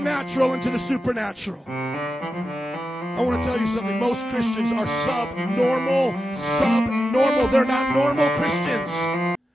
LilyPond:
\new Staff \with { instrumentName = "Cello" } { \clef bass \time 3/4 \key f \major \tempo 4 = 116 f2~ f8 r8 | c8 d8 e16 f16 d8 e8 f8 | e,8 a8 g8 c'8 bes16 a16 bes8 | d8 e8 f16 g16 e8 f8 g8 |
d8 bes8 a8 d'8 c'16 bes16 c'8 | \key d \dorian c8 d8 e16 f16 d8 e8 f8 | }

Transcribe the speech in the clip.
natural into the supernatural? I want to tell you something. Most Christians are subnormal, subnormal. They're not normal Christians.